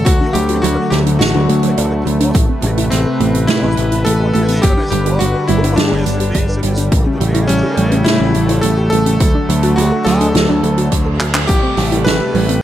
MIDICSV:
0, 0, Header, 1, 7, 480
1, 0, Start_track
1, 0, Tempo, 571429
1, 51, Time_signature, 4, 2, 24, 8
1, 10595, End_track
2, 0, Start_track
2, 0, Title_t, "Electric grand piano"
2, 0, Program_c, 0, 2
2, 41, Note_on_c, 0, 66, 99
2, 280, Note_on_c, 0, 67, 90
2, 293, Note_off_c, 0, 66, 0
2, 519, Note_on_c, 0, 66, 95
2, 533, Note_off_c, 0, 67, 0
2, 748, Note_off_c, 0, 66, 0
2, 759, Note_on_c, 0, 67, 91
2, 814, Note_off_c, 0, 67, 0
2, 1000, Note_on_c, 0, 66, 86
2, 1692, Note_off_c, 0, 66, 0
2, 2439, Note_on_c, 0, 60, 83
2, 2918, Note_on_c, 0, 64, 98
2, 2940, Note_off_c, 0, 60, 0
2, 3399, Note_on_c, 0, 69, 108
2, 3419, Note_off_c, 0, 64, 0
2, 3629, Note_off_c, 0, 69, 0
2, 3641, Note_on_c, 0, 69, 98
2, 3880, Note_on_c, 0, 67, 101
2, 3894, Note_off_c, 0, 69, 0
2, 4107, Note_off_c, 0, 67, 0
2, 4120, Note_on_c, 0, 67, 95
2, 4359, Note_on_c, 0, 66, 96
2, 4373, Note_off_c, 0, 67, 0
2, 4599, Note_on_c, 0, 64, 89
2, 4613, Note_off_c, 0, 66, 0
2, 4839, Note_on_c, 0, 62, 84
2, 4853, Note_off_c, 0, 64, 0
2, 5532, Note_off_c, 0, 62, 0
2, 6279, Note_on_c, 0, 61, 90
2, 6757, Note_on_c, 0, 64, 98
2, 6780, Note_off_c, 0, 61, 0
2, 7236, Note_on_c, 0, 69, 104
2, 7259, Note_off_c, 0, 64, 0
2, 7463, Note_off_c, 0, 69, 0
2, 7475, Note_on_c, 0, 69, 119
2, 8197, Note_on_c, 0, 66, 97
2, 8225, Note_off_c, 0, 69, 0
2, 8427, Note_off_c, 0, 66, 0
2, 8438, Note_on_c, 0, 69, 107
2, 9131, Note_off_c, 0, 69, 0
2, 9639, Note_on_c, 0, 67, 103
2, 10118, Note_on_c, 0, 71, 106
2, 10140, Note_off_c, 0, 67, 0
2, 10595, Note_off_c, 0, 71, 0
2, 10595, End_track
3, 0, Start_track
3, 0, Title_t, "Synth arpeggio sound"
3, 0, Program_c, 1, 84
3, 51, Note_on_c, 1, 54, 77
3, 165, Note_off_c, 1, 54, 0
3, 170, Note_on_c, 1, 62, 100
3, 285, Note_off_c, 1, 62, 0
3, 290, Note_on_c, 1, 54, 73
3, 371, Note_off_c, 1, 54, 0
3, 412, Note_on_c, 1, 66, 78
3, 460, Note_off_c, 1, 66, 0
3, 532, Note_on_c, 1, 54, 81
3, 611, Note_off_c, 1, 54, 0
3, 652, Note_on_c, 1, 69, 75
3, 731, Note_off_c, 1, 69, 0
3, 772, Note_on_c, 1, 54, 103
3, 886, Note_off_c, 1, 54, 0
3, 892, Note_on_c, 1, 62, 75
3, 939, Note_off_c, 1, 62, 0
3, 1012, Note_on_c, 1, 54, 78
3, 1126, Note_off_c, 1, 54, 0
3, 1131, Note_on_c, 1, 62, 99
3, 1245, Note_off_c, 1, 62, 0
3, 1251, Note_on_c, 1, 57, 74
3, 1330, Note_off_c, 1, 57, 0
3, 1371, Note_on_c, 1, 54, 99
3, 1485, Note_off_c, 1, 54, 0
3, 1492, Note_on_c, 1, 74, 85
3, 1539, Note_off_c, 1, 74, 0
3, 1611, Note_on_c, 1, 69, 101
3, 1725, Note_off_c, 1, 69, 0
3, 1731, Note_on_c, 1, 57, 95
3, 1811, Note_off_c, 1, 57, 0
3, 1852, Note_on_c, 1, 62, 101
3, 1966, Note_off_c, 1, 62, 0
3, 1972, Note_on_c, 1, 57, 80
3, 2086, Note_off_c, 1, 57, 0
3, 2093, Note_on_c, 1, 60, 103
3, 2206, Note_off_c, 1, 60, 0
3, 2213, Note_on_c, 1, 57, 74
3, 2292, Note_off_c, 1, 57, 0
3, 2332, Note_on_c, 1, 64, 82
3, 2379, Note_off_c, 1, 64, 0
3, 2452, Note_on_c, 1, 57, 81
3, 2531, Note_off_c, 1, 57, 0
3, 2571, Note_on_c, 1, 69, 73
3, 2651, Note_off_c, 1, 69, 0
3, 2691, Note_on_c, 1, 57, 101
3, 2805, Note_off_c, 1, 57, 0
3, 2810, Note_on_c, 1, 60, 77
3, 2859, Note_off_c, 1, 60, 0
3, 2931, Note_on_c, 1, 57, 81
3, 3045, Note_off_c, 1, 57, 0
3, 3050, Note_on_c, 1, 60, 96
3, 3165, Note_off_c, 1, 60, 0
3, 3171, Note_on_c, 1, 57, 73
3, 3251, Note_off_c, 1, 57, 0
3, 3292, Note_on_c, 1, 64, 72
3, 3339, Note_off_c, 1, 64, 0
3, 3412, Note_on_c, 1, 57, 83
3, 3491, Note_off_c, 1, 57, 0
3, 3531, Note_on_c, 1, 69, 76
3, 3611, Note_off_c, 1, 69, 0
3, 3651, Note_on_c, 1, 57, 95
3, 3765, Note_off_c, 1, 57, 0
3, 3771, Note_on_c, 1, 60, 75
3, 3819, Note_off_c, 1, 60, 0
3, 3892, Note_on_c, 1, 55, 78
3, 4006, Note_off_c, 1, 55, 0
3, 4012, Note_on_c, 1, 62, 98
3, 4126, Note_off_c, 1, 62, 0
3, 4131, Note_on_c, 1, 55, 77
3, 4211, Note_off_c, 1, 55, 0
3, 4252, Note_on_c, 1, 67, 78
3, 4299, Note_off_c, 1, 67, 0
3, 4372, Note_on_c, 1, 55, 82
3, 4451, Note_off_c, 1, 55, 0
3, 4491, Note_on_c, 1, 71, 75
3, 4571, Note_off_c, 1, 71, 0
3, 4612, Note_on_c, 1, 55, 103
3, 4726, Note_off_c, 1, 55, 0
3, 4731, Note_on_c, 1, 62, 76
3, 4779, Note_off_c, 1, 62, 0
3, 4852, Note_on_c, 1, 55, 83
3, 4966, Note_off_c, 1, 55, 0
3, 4971, Note_on_c, 1, 62, 100
3, 5085, Note_off_c, 1, 62, 0
3, 5091, Note_on_c, 1, 55, 72
3, 5171, Note_off_c, 1, 55, 0
3, 5211, Note_on_c, 1, 67, 74
3, 5259, Note_off_c, 1, 67, 0
3, 5331, Note_on_c, 1, 55, 80
3, 5411, Note_off_c, 1, 55, 0
3, 5452, Note_on_c, 1, 71, 77
3, 5531, Note_off_c, 1, 71, 0
3, 5570, Note_on_c, 1, 55, 103
3, 5685, Note_off_c, 1, 55, 0
3, 5692, Note_on_c, 1, 62, 77
3, 5739, Note_off_c, 1, 62, 0
3, 5811, Note_on_c, 1, 55, 77
3, 5925, Note_off_c, 1, 55, 0
3, 5932, Note_on_c, 1, 61, 100
3, 6046, Note_off_c, 1, 61, 0
3, 6052, Note_on_c, 1, 55, 77
3, 6131, Note_off_c, 1, 55, 0
3, 6172, Note_on_c, 1, 64, 79
3, 6219, Note_off_c, 1, 64, 0
3, 6292, Note_on_c, 1, 55, 79
3, 6371, Note_off_c, 1, 55, 0
3, 6412, Note_on_c, 1, 67, 76
3, 6491, Note_off_c, 1, 67, 0
3, 6532, Note_on_c, 1, 55, 103
3, 6646, Note_off_c, 1, 55, 0
3, 6652, Note_on_c, 1, 61, 74
3, 6699, Note_off_c, 1, 61, 0
3, 6771, Note_on_c, 1, 55, 81
3, 6885, Note_off_c, 1, 55, 0
3, 6891, Note_on_c, 1, 61, 99
3, 7005, Note_off_c, 1, 61, 0
3, 7013, Note_on_c, 1, 55, 73
3, 7092, Note_off_c, 1, 55, 0
3, 7132, Note_on_c, 1, 64, 75
3, 7180, Note_off_c, 1, 64, 0
3, 7252, Note_on_c, 1, 55, 82
3, 7331, Note_off_c, 1, 55, 0
3, 7372, Note_on_c, 1, 67, 80
3, 7451, Note_off_c, 1, 67, 0
3, 7492, Note_on_c, 1, 55, 98
3, 7606, Note_off_c, 1, 55, 0
3, 7612, Note_on_c, 1, 61, 75
3, 7659, Note_off_c, 1, 61, 0
3, 7732, Note_on_c, 1, 54, 78
3, 7846, Note_off_c, 1, 54, 0
3, 7852, Note_on_c, 1, 62, 99
3, 7966, Note_off_c, 1, 62, 0
3, 7972, Note_on_c, 1, 54, 75
3, 8051, Note_off_c, 1, 54, 0
3, 8092, Note_on_c, 1, 66, 82
3, 8140, Note_off_c, 1, 66, 0
3, 8211, Note_on_c, 1, 54, 80
3, 8291, Note_off_c, 1, 54, 0
3, 8332, Note_on_c, 1, 69, 77
3, 8411, Note_off_c, 1, 69, 0
3, 8452, Note_on_c, 1, 54, 104
3, 8566, Note_off_c, 1, 54, 0
3, 8572, Note_on_c, 1, 62, 78
3, 8619, Note_off_c, 1, 62, 0
3, 8692, Note_on_c, 1, 54, 78
3, 8806, Note_off_c, 1, 54, 0
3, 8810, Note_on_c, 1, 62, 96
3, 8925, Note_off_c, 1, 62, 0
3, 8930, Note_on_c, 1, 54, 74
3, 9011, Note_off_c, 1, 54, 0
3, 9051, Note_on_c, 1, 66, 72
3, 9099, Note_off_c, 1, 66, 0
3, 9171, Note_on_c, 1, 54, 84
3, 9251, Note_off_c, 1, 54, 0
3, 9291, Note_on_c, 1, 69, 80
3, 9371, Note_off_c, 1, 69, 0
3, 9411, Note_on_c, 1, 54, 101
3, 9525, Note_off_c, 1, 54, 0
3, 9531, Note_on_c, 1, 62, 78
3, 9579, Note_off_c, 1, 62, 0
3, 9651, Note_on_c, 1, 55, 80
3, 9765, Note_off_c, 1, 55, 0
3, 9770, Note_on_c, 1, 60, 104
3, 9885, Note_off_c, 1, 60, 0
3, 9890, Note_on_c, 1, 55, 76
3, 9971, Note_off_c, 1, 55, 0
3, 10011, Note_on_c, 1, 64, 81
3, 10059, Note_off_c, 1, 64, 0
3, 10131, Note_on_c, 1, 55, 82
3, 10211, Note_off_c, 1, 55, 0
3, 10250, Note_on_c, 1, 67, 77
3, 10330, Note_off_c, 1, 67, 0
3, 10371, Note_on_c, 1, 55, 104
3, 10485, Note_off_c, 1, 55, 0
3, 10490, Note_on_c, 1, 60, 78
3, 10539, Note_off_c, 1, 60, 0
3, 10595, End_track
4, 0, Start_track
4, 0, Title_t, "Analog synth pad"
4, 0, Program_c, 2, 89
4, 51, Note_on_c, 2, 50, 81
4, 51, Note_on_c, 2, 54, 73
4, 51, Note_on_c, 2, 57, 86
4, 1952, Note_off_c, 2, 50, 0
4, 1952, Note_off_c, 2, 54, 0
4, 1972, Note_on_c, 2, 48, 81
4, 1973, Note_on_c, 2, 71, 87
4, 3858, Note_off_c, 2, 57, 0
4, 3873, Note_off_c, 2, 48, 0
4, 3891, Note_on_c, 2, 50, 80
4, 3891, Note_on_c, 2, 55, 72
4, 5779, Note_off_c, 2, 71, 0
4, 5792, Note_off_c, 2, 50, 0
4, 5812, Note_on_c, 2, 49, 78
4, 5812, Note_on_c, 2, 57, 89
4, 7698, Note_off_c, 2, 55, 0
4, 7712, Note_off_c, 2, 49, 0
4, 7732, Note_on_c, 2, 50, 79
4, 7732, Note_on_c, 2, 54, 73
4, 9618, Note_off_c, 2, 57, 0
4, 9632, Note_off_c, 2, 50, 0
4, 9632, Note_off_c, 2, 54, 0
4, 9651, Note_on_c, 2, 48, 82
4, 9651, Note_on_c, 2, 55, 73
4, 9651, Note_on_c, 2, 57, 90
4, 10595, Note_off_c, 2, 48, 0
4, 10595, Note_off_c, 2, 55, 0
4, 10595, Note_off_c, 2, 57, 0
4, 10595, End_track
5, 0, Start_track
5, 0, Title_t, "Picked electric bass"
5, 0, Program_c, 3, 34
5, 52, Note_on_c, 3, 38, 96
5, 158, Note_off_c, 3, 38, 0
5, 291, Note_on_c, 3, 38, 97
5, 503, Note_off_c, 3, 38, 0
5, 530, Note_on_c, 3, 38, 90
5, 637, Note_off_c, 3, 38, 0
5, 771, Note_on_c, 3, 38, 85
5, 983, Note_off_c, 3, 38, 0
5, 1011, Note_on_c, 3, 33, 81
5, 1117, Note_off_c, 3, 33, 0
5, 1131, Note_on_c, 3, 38, 90
5, 1237, Note_off_c, 3, 38, 0
5, 1251, Note_on_c, 3, 38, 85
5, 1463, Note_off_c, 3, 38, 0
5, 1491, Note_on_c, 3, 38, 83
5, 1704, Note_off_c, 3, 38, 0
5, 1730, Note_on_c, 3, 38, 80
5, 1943, Note_off_c, 3, 38, 0
5, 1972, Note_on_c, 3, 33, 95
5, 2078, Note_off_c, 3, 33, 0
5, 2210, Note_on_c, 3, 33, 98
5, 2423, Note_off_c, 3, 33, 0
5, 2450, Note_on_c, 3, 33, 93
5, 2557, Note_off_c, 3, 33, 0
5, 2691, Note_on_c, 3, 33, 86
5, 2903, Note_off_c, 3, 33, 0
5, 2931, Note_on_c, 3, 45, 80
5, 3038, Note_off_c, 3, 45, 0
5, 3051, Note_on_c, 3, 33, 91
5, 3157, Note_off_c, 3, 33, 0
5, 3172, Note_on_c, 3, 33, 83
5, 3384, Note_off_c, 3, 33, 0
5, 3411, Note_on_c, 3, 33, 81
5, 3623, Note_off_c, 3, 33, 0
5, 3651, Note_on_c, 3, 33, 82
5, 3863, Note_off_c, 3, 33, 0
5, 3892, Note_on_c, 3, 31, 95
5, 3998, Note_off_c, 3, 31, 0
5, 4131, Note_on_c, 3, 31, 101
5, 4344, Note_off_c, 3, 31, 0
5, 4371, Note_on_c, 3, 31, 91
5, 4477, Note_off_c, 3, 31, 0
5, 4612, Note_on_c, 3, 31, 85
5, 4824, Note_off_c, 3, 31, 0
5, 4852, Note_on_c, 3, 43, 80
5, 4958, Note_off_c, 3, 43, 0
5, 4971, Note_on_c, 3, 31, 92
5, 5077, Note_off_c, 3, 31, 0
5, 5090, Note_on_c, 3, 31, 87
5, 5303, Note_off_c, 3, 31, 0
5, 5332, Note_on_c, 3, 31, 83
5, 5544, Note_off_c, 3, 31, 0
5, 5571, Note_on_c, 3, 31, 86
5, 5783, Note_off_c, 3, 31, 0
5, 5812, Note_on_c, 3, 33, 94
5, 5918, Note_off_c, 3, 33, 0
5, 6051, Note_on_c, 3, 33, 101
5, 6263, Note_off_c, 3, 33, 0
5, 6291, Note_on_c, 3, 33, 91
5, 6397, Note_off_c, 3, 33, 0
5, 6531, Note_on_c, 3, 33, 85
5, 6743, Note_off_c, 3, 33, 0
5, 6771, Note_on_c, 3, 45, 79
5, 6877, Note_off_c, 3, 45, 0
5, 6891, Note_on_c, 3, 33, 91
5, 6997, Note_off_c, 3, 33, 0
5, 7011, Note_on_c, 3, 33, 87
5, 7223, Note_off_c, 3, 33, 0
5, 7251, Note_on_c, 3, 33, 87
5, 7463, Note_off_c, 3, 33, 0
5, 7490, Note_on_c, 3, 33, 85
5, 7703, Note_off_c, 3, 33, 0
5, 7732, Note_on_c, 3, 38, 98
5, 7838, Note_off_c, 3, 38, 0
5, 7971, Note_on_c, 3, 38, 101
5, 8183, Note_off_c, 3, 38, 0
5, 8211, Note_on_c, 3, 38, 98
5, 8317, Note_off_c, 3, 38, 0
5, 8452, Note_on_c, 3, 38, 87
5, 8664, Note_off_c, 3, 38, 0
5, 8691, Note_on_c, 3, 38, 96
5, 8797, Note_off_c, 3, 38, 0
5, 8812, Note_on_c, 3, 38, 96
5, 8918, Note_off_c, 3, 38, 0
5, 8931, Note_on_c, 3, 38, 101
5, 9144, Note_off_c, 3, 38, 0
5, 9172, Note_on_c, 3, 38, 88
5, 9384, Note_off_c, 3, 38, 0
5, 9412, Note_on_c, 3, 38, 80
5, 9624, Note_off_c, 3, 38, 0
5, 9652, Note_on_c, 3, 33, 101
5, 9758, Note_off_c, 3, 33, 0
5, 9891, Note_on_c, 3, 33, 106
5, 10104, Note_off_c, 3, 33, 0
5, 10130, Note_on_c, 3, 33, 94
5, 10237, Note_off_c, 3, 33, 0
5, 10370, Note_on_c, 3, 33, 89
5, 10583, Note_off_c, 3, 33, 0
5, 10595, End_track
6, 0, Start_track
6, 0, Title_t, "Reverse cymbal"
6, 0, Program_c, 4, 119
6, 8691, Note_on_c, 4, 60, 77
6, 9651, Note_off_c, 4, 60, 0
6, 10595, End_track
7, 0, Start_track
7, 0, Title_t, "Drums"
7, 51, Note_on_c, 9, 42, 96
7, 52, Note_on_c, 9, 36, 122
7, 135, Note_off_c, 9, 42, 0
7, 136, Note_off_c, 9, 36, 0
7, 292, Note_on_c, 9, 42, 68
7, 376, Note_off_c, 9, 42, 0
7, 409, Note_on_c, 9, 42, 71
7, 493, Note_off_c, 9, 42, 0
7, 538, Note_on_c, 9, 42, 98
7, 622, Note_off_c, 9, 42, 0
7, 769, Note_on_c, 9, 38, 40
7, 771, Note_on_c, 9, 42, 77
7, 853, Note_off_c, 9, 38, 0
7, 855, Note_off_c, 9, 42, 0
7, 894, Note_on_c, 9, 42, 73
7, 978, Note_off_c, 9, 42, 0
7, 1014, Note_on_c, 9, 38, 113
7, 1015, Note_on_c, 9, 42, 97
7, 1098, Note_off_c, 9, 38, 0
7, 1099, Note_off_c, 9, 42, 0
7, 1253, Note_on_c, 9, 42, 77
7, 1337, Note_off_c, 9, 42, 0
7, 1368, Note_on_c, 9, 42, 75
7, 1452, Note_off_c, 9, 42, 0
7, 1491, Note_on_c, 9, 42, 95
7, 1575, Note_off_c, 9, 42, 0
7, 1736, Note_on_c, 9, 42, 74
7, 1820, Note_off_c, 9, 42, 0
7, 1851, Note_on_c, 9, 42, 77
7, 1935, Note_off_c, 9, 42, 0
7, 1971, Note_on_c, 9, 42, 92
7, 1972, Note_on_c, 9, 36, 118
7, 2055, Note_off_c, 9, 42, 0
7, 2056, Note_off_c, 9, 36, 0
7, 2202, Note_on_c, 9, 42, 67
7, 2286, Note_off_c, 9, 42, 0
7, 2331, Note_on_c, 9, 42, 77
7, 2415, Note_off_c, 9, 42, 0
7, 2447, Note_on_c, 9, 38, 35
7, 2448, Note_on_c, 9, 42, 86
7, 2531, Note_off_c, 9, 38, 0
7, 2532, Note_off_c, 9, 42, 0
7, 2691, Note_on_c, 9, 42, 70
7, 2775, Note_off_c, 9, 42, 0
7, 2810, Note_on_c, 9, 42, 66
7, 2894, Note_off_c, 9, 42, 0
7, 2924, Note_on_c, 9, 42, 95
7, 2930, Note_on_c, 9, 38, 106
7, 3008, Note_off_c, 9, 42, 0
7, 3014, Note_off_c, 9, 38, 0
7, 3168, Note_on_c, 9, 42, 73
7, 3252, Note_off_c, 9, 42, 0
7, 3291, Note_on_c, 9, 42, 66
7, 3375, Note_off_c, 9, 42, 0
7, 3412, Note_on_c, 9, 42, 99
7, 3496, Note_off_c, 9, 42, 0
7, 3652, Note_on_c, 9, 42, 67
7, 3736, Note_off_c, 9, 42, 0
7, 3766, Note_on_c, 9, 42, 77
7, 3850, Note_off_c, 9, 42, 0
7, 3888, Note_on_c, 9, 42, 98
7, 3892, Note_on_c, 9, 36, 109
7, 3972, Note_off_c, 9, 42, 0
7, 3976, Note_off_c, 9, 36, 0
7, 4129, Note_on_c, 9, 42, 73
7, 4213, Note_off_c, 9, 42, 0
7, 4250, Note_on_c, 9, 42, 68
7, 4334, Note_off_c, 9, 42, 0
7, 4369, Note_on_c, 9, 42, 88
7, 4453, Note_off_c, 9, 42, 0
7, 4606, Note_on_c, 9, 42, 72
7, 4690, Note_off_c, 9, 42, 0
7, 4736, Note_on_c, 9, 42, 71
7, 4820, Note_off_c, 9, 42, 0
7, 4849, Note_on_c, 9, 42, 90
7, 4855, Note_on_c, 9, 38, 109
7, 4933, Note_off_c, 9, 42, 0
7, 4939, Note_off_c, 9, 38, 0
7, 5090, Note_on_c, 9, 42, 66
7, 5174, Note_off_c, 9, 42, 0
7, 5207, Note_on_c, 9, 42, 72
7, 5291, Note_off_c, 9, 42, 0
7, 5329, Note_on_c, 9, 42, 88
7, 5332, Note_on_c, 9, 36, 57
7, 5413, Note_off_c, 9, 42, 0
7, 5416, Note_off_c, 9, 36, 0
7, 5567, Note_on_c, 9, 42, 76
7, 5651, Note_off_c, 9, 42, 0
7, 5690, Note_on_c, 9, 42, 69
7, 5774, Note_off_c, 9, 42, 0
7, 5811, Note_on_c, 9, 42, 90
7, 5812, Note_on_c, 9, 36, 109
7, 5895, Note_off_c, 9, 42, 0
7, 5896, Note_off_c, 9, 36, 0
7, 6054, Note_on_c, 9, 42, 77
7, 6138, Note_off_c, 9, 42, 0
7, 6169, Note_on_c, 9, 42, 79
7, 6253, Note_off_c, 9, 42, 0
7, 6291, Note_on_c, 9, 42, 96
7, 6375, Note_off_c, 9, 42, 0
7, 6529, Note_on_c, 9, 42, 78
7, 6613, Note_off_c, 9, 42, 0
7, 6649, Note_on_c, 9, 42, 68
7, 6733, Note_off_c, 9, 42, 0
7, 6769, Note_on_c, 9, 42, 98
7, 6775, Note_on_c, 9, 38, 106
7, 6853, Note_off_c, 9, 42, 0
7, 6859, Note_off_c, 9, 38, 0
7, 7009, Note_on_c, 9, 42, 72
7, 7093, Note_off_c, 9, 42, 0
7, 7131, Note_on_c, 9, 42, 79
7, 7215, Note_off_c, 9, 42, 0
7, 7246, Note_on_c, 9, 42, 102
7, 7330, Note_off_c, 9, 42, 0
7, 7494, Note_on_c, 9, 42, 74
7, 7578, Note_off_c, 9, 42, 0
7, 7611, Note_on_c, 9, 42, 66
7, 7695, Note_off_c, 9, 42, 0
7, 7729, Note_on_c, 9, 42, 91
7, 7732, Note_on_c, 9, 36, 114
7, 7813, Note_off_c, 9, 42, 0
7, 7816, Note_off_c, 9, 36, 0
7, 7976, Note_on_c, 9, 42, 85
7, 8060, Note_off_c, 9, 42, 0
7, 8088, Note_on_c, 9, 42, 74
7, 8172, Note_off_c, 9, 42, 0
7, 8215, Note_on_c, 9, 42, 90
7, 8299, Note_off_c, 9, 42, 0
7, 8453, Note_on_c, 9, 38, 38
7, 8453, Note_on_c, 9, 42, 75
7, 8537, Note_off_c, 9, 38, 0
7, 8537, Note_off_c, 9, 42, 0
7, 8574, Note_on_c, 9, 42, 73
7, 8658, Note_off_c, 9, 42, 0
7, 8692, Note_on_c, 9, 42, 85
7, 8698, Note_on_c, 9, 38, 104
7, 8776, Note_off_c, 9, 42, 0
7, 8782, Note_off_c, 9, 38, 0
7, 8934, Note_on_c, 9, 42, 68
7, 9018, Note_off_c, 9, 42, 0
7, 9052, Note_on_c, 9, 42, 76
7, 9136, Note_off_c, 9, 42, 0
7, 9170, Note_on_c, 9, 42, 91
7, 9172, Note_on_c, 9, 36, 59
7, 9254, Note_off_c, 9, 42, 0
7, 9256, Note_off_c, 9, 36, 0
7, 9411, Note_on_c, 9, 39, 76
7, 9412, Note_on_c, 9, 42, 80
7, 9495, Note_off_c, 9, 39, 0
7, 9496, Note_off_c, 9, 42, 0
7, 9529, Note_on_c, 9, 39, 102
7, 9535, Note_on_c, 9, 42, 69
7, 9613, Note_off_c, 9, 39, 0
7, 9619, Note_off_c, 9, 42, 0
7, 9647, Note_on_c, 9, 42, 101
7, 9652, Note_on_c, 9, 36, 120
7, 9660, Note_on_c, 9, 49, 94
7, 9731, Note_off_c, 9, 42, 0
7, 9736, Note_off_c, 9, 36, 0
7, 9744, Note_off_c, 9, 49, 0
7, 9885, Note_on_c, 9, 38, 34
7, 9887, Note_on_c, 9, 46, 92
7, 9969, Note_off_c, 9, 38, 0
7, 9971, Note_off_c, 9, 46, 0
7, 10012, Note_on_c, 9, 42, 77
7, 10096, Note_off_c, 9, 42, 0
7, 10133, Note_on_c, 9, 38, 110
7, 10135, Note_on_c, 9, 42, 100
7, 10217, Note_off_c, 9, 38, 0
7, 10219, Note_off_c, 9, 42, 0
7, 10370, Note_on_c, 9, 46, 82
7, 10454, Note_off_c, 9, 46, 0
7, 10491, Note_on_c, 9, 42, 84
7, 10575, Note_off_c, 9, 42, 0
7, 10595, End_track
0, 0, End_of_file